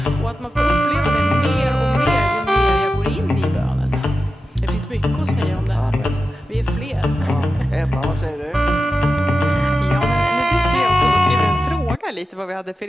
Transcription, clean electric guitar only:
\new Staff \with { instrumentName = "Clean electric guitar" } { \clef bass \time 4/4 \key g \minor \tempo 4 = 120 d8 r8. f8 r16 d8 c16 ees8 r8 c16 | d8 r8. f8 r16 d8 c16 ees8 r8 c16 | d8 r8. f8 r16 d8 c16 ees8 r8 c16 | d8 r8. f8 r16 d8 c16 ees8 r8 c16 |
d8 r8. f8 r16 d8 c16 ees8 r8 c16 | d8 r8. f8 r16 d8 c16 ees8 r8 c16 | }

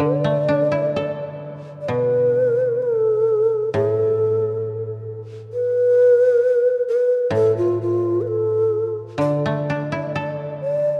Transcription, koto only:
\new Staff \with { instrumentName = "Koto" } { \time 2/4 \tempo 4 = 65 d16 a16 d'16 e'16 a'4 | b,2 | a,2~ | a,4 r4 |
a,2 | d16 a16 d'16 e'16 a'4 | }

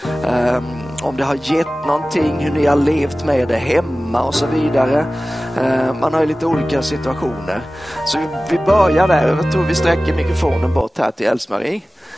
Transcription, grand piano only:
<<
  \new Staff \with { instrumentName = "Grand piano" } { \time 6/8 \key ees \major \tempo 4. = 55 << { r2 <g'' ees'''>16 <ees'' c'''>16 <d'' bes''>16 <bes' g''>16~ | <bes' g''>16 r2 r8. | r2. | r2 <d'' bes''>16 <bes' g''>16 f''16 <g' ees''>16~ |
<g' ees''>16 r2 r8. | } \\ { <g' bes' ees''>2. | <ees' f' a' c'' f''>2. | <d' f' aes' bes' f''>2. | <g' bes' ees''>4. r4. |
<g' bes' ees''>4 r8 <ges' g' bes' c''>4 r8 | } >> }
  \new Staff \with { instrumentName = "Grand piano" } { \clef bass \time 6/8 \key ees \major <ees, ees>2. | <f,, f,>2. | <bes,, bes,>2. | <ees, ees>2. |
ees4. r4. | }
>>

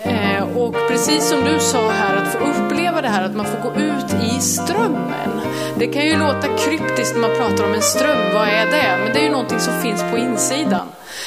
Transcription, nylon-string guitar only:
\new Staff \with { instrumentName = "Nylon-string guitar" } { \time 4/4 \key g \minor \tempo 4 = 89 << { <f bes d'>16 <f bes d'>16 <f bes d'>8 r16 <f bes d'>16 <f bes d'>8 <f bes d'>4 <f bes d'>16 r16 <f bes d'>16 <aes c' f'>16~ | <aes c' f'>16 r16 <aes c' f'>8. r16 <aes c' f'>8 <f b d'>4 <f b d'>8 r16 <bes ees' g'>16~ | <bes ees' g'>8 <bes ees' g'>4 <bes ees' g'>16 r16 <bes ees' g'>4 <bes ees' g'>8 r16 <c' ees' a'>16~ | <c' ees' a'>8 <c' ees' a'>4 <c' ees' a'>8 <c' ees' a'>8. r16 <c' ees' a'>8 r16 <g c' d'>16 | } \\ { g,4 d4 g,4 d4 | d4 d4 g,4 d4 | c4 g,4 c4 g,4 | f4 c4 f4 c4 | } >> }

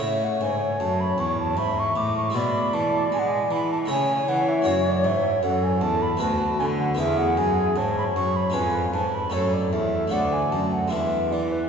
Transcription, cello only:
\new Staff \with { instrumentName = "Cello" } { \clef bass \time 3/4 \key a \major \tempo 4 = 77 a,8 gis,8 fis,8 e,8 gis,8 a,8 | b,8 e8 gis8 e8 cis8 e8 | \key fis \minor fis,8 gis,8 fis,8 e,8 d,8 d8 | e,8 fis,8 gis,8 fis,8 eis,8 gis,8 |
fis,8 e,8 d,8 fis,8 e,8 e8 | }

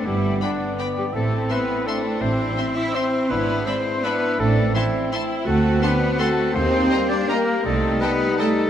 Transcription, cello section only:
\new Staff \with { instrumentName = "Cello section" } { \time 3/4 \key a \dorian \tempo 4 = 165 g4 d4 r8 g8 | a4 b4 a4 | c'4. e'8 c'4 | b4 c'4 b4 |
a4 e4 r4 | a4 b4 a4 | c'4. d'8 bes4 | a4 b4 a4 | }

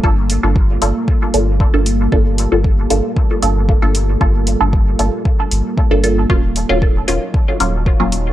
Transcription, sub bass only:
\new Staff \with { instrumentName = "Sub bass" } { \clef bass \time 4/4 \key g \minor \tempo 4 = 115 g,,8. g,,8. g,,16 r8. g,,8. g,,8. | g,,8. g,,8. g,,16 r8. g,,8. g,,8. | g,,8. g,,8. g,,16 r8. g,,16 r8 g,,8. | ees,,8. ees,,8. ees,,16 r8. ees,,8. ees,,8. | }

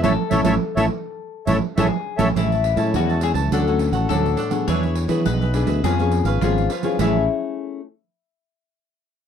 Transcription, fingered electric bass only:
\new Staff \with { instrumentName = "Fingered electric bass" } { \clef bass \time 4/4 \key a \major \tempo 4 = 104 a,,16 r16 a,,16 a,,16 r16 a,,16 r4 a,,16 r16 a,,16 r8 a,,16 | a,,8. a,16 e,8. cis,16 d,8. a,,16 d,8 r8 | e,8. e16 b,,8. d,16 eis,8. gis,,16 gis,,8 r8 | a,,8 r2. r8 | }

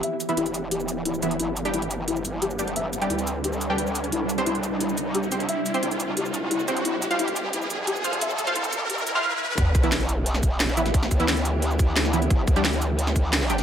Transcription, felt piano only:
\new Staff \with { instrumentName = "Felt piano" } { \time 4/4 \key e \phrygian \tempo 4 = 176 e''16 r8. e'8 r8 g'8 r8 e'8 r8 | e'16 r8. e'8 r8 e'16 r8. g'8 r8 | e''16 r8. e'8 r8 g'8 r8 b'8 r8 | e'16 r8. e'8 r8 e'16 r8. g'8 r8 |
e''16 r8. e'8 r8 g'8 r8 e'8 r8 | e'16 r8. e'8 r8 e'16 r8. g'8 r8 | e''16 r8. e'8 r8 g'8 r4. | r1 |
r1 | r1 | }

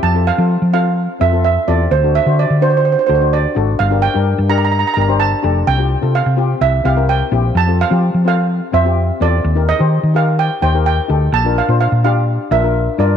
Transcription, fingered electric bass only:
\new Staff \with { instrumentName = "Fingered electric bass" } { \clef bass \time 4/4 \key f \major \tempo 4 = 127 f,8. f8 f4~ f16 f,4 e,8 | d,8. d8 d4~ d16 d,4 aes,,8 | g,,8. g,8 g,4~ g,16 g,,4 f,,8 | c,8. c8 c8. c,8 c,4 bes,,8 |
f,8. f8 f4~ f16 f,4 e,8 | ees,8. ees8 ees4~ ees16 ees,4 d,8 | bes,,8. bes,8 bes,4~ bes,16 bes,,4 g,8 | }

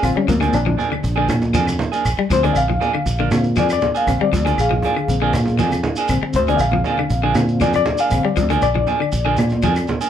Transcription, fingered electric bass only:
\new Staff \with { instrumentName = "Fingered electric bass" } { \clef bass \time 4/4 \key bes \mixolydian \tempo 4 = 119 bes,,16 r16 d,8 bes,,8 r8 bes,,8 bes,8 f,8 r8 | bes,,16 r16 d,8 bes,,8 r8 bes,,8 bes,8 f,8 r8 | bes,,16 r16 d,8 bes,,8 r8 bes,,8 bes,8 f,8 r8 | bes,,16 r16 d,8 bes,,8 r8 bes,,8 bes,8 f,8 r8 |
bes,,16 r16 d,8 bes,,8 r8 bes,,8 bes,8 f,8 r8 | }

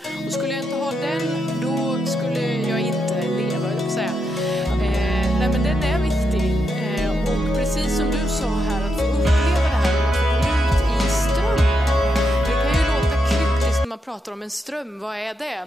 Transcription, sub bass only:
\new Staff \with { instrumentName = "Sub bass" } { \clef bass \time 4/4 \key cis \minor \tempo 4 = 104 r1 | r1 | b,,8. b,,16 b,,4 b,,4. r8 | e,,8. e,,4.~ e,,16 e,,4 b,,8 |
cis,8. cis,8. cis,4 gis,,4. | cis,8. b,,8. gis,,4 cis,4. | }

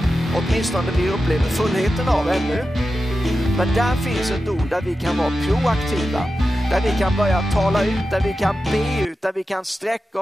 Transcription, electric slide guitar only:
\new Staff \with { instrumentName = "Electric slide guitar" } { \time 4/4 \key e \minor \tempo 4 = 132 r1 | r4 \tuplet 3/2 { g''8 e''8 d''8 b'8 a'8 g'8 e'8 e'4~ } | e'2~ e'8 r4. | r4. g''8 a''8 g''8 g''8 a''8 |
g''8 g''8 a''8 g''8 g''8 a''8 g''8 g''8 | }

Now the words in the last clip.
åtminstone vi upplever fullheten av ännu. Men där finns ett ord där vi kan vara proaktiva, där vi kan börja tala ut, där vi kan be ut, där vi kan sträcka